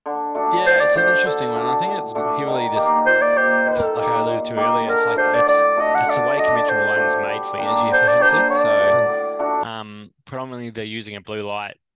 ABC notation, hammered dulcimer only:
X:1
M:2/4
L:1/16
Q:1/4=100
K:none
V:1 name="Hammered dulcimer"
z2 [A,D^F] z3 [A,DF] z | z2 [A,D^F] z3 [A,DF] z | z2 [_B,_EG] z3 [B,EG] z | z2 [_B,_EG] z3 [B,EG] z |
z2 [A,D^F] z3 [A,DF] z | z2 [A,D^F] z3 [A,DF] z | z2 [_B,DG] z3 [B,DG] z | z2 [A,D^F] z3 [A,DF] z |]
V:2 name="Hammered dulcimer" clef=bass
D,4 A,,4 | D,4 A,,4 | _E,4 _B,,4 | _E,4 _B,,4 |
D,4 A,,4 | D,4 A,,4 | G,4 D,4 | D,4 A,,4 |]